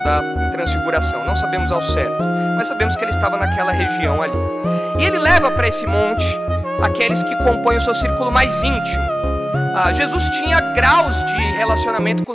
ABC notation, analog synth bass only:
X:1
M:4/4
L:1/16
Q:1/4=98
K:Ebdor
V:1 name="Analog synth bass" clef=bass
E,, z E,, z E,, z E,, z E,, z E,, z E,, z F,2- | F, z F,, z F,, z F,, z F,, z F,, z F,, z F, z | F,, z F,, z F,, z F,, z F,, z F,, z F,, z F, z | D,, z D,, z D,, z D,, z D,, z D,, z D,, z D, z |
E,, z E,, z E,, z E,, z E,, z E,, z E,, z F,2 |]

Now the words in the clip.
da transfiguração. Não sabemos ao certo, mas sabemos que ele estava naquela região ali. E ele leva para esse monte aqueles que compõem o seu círculo mais íntimo. Ah, Jesus tinha graus de relacionamento com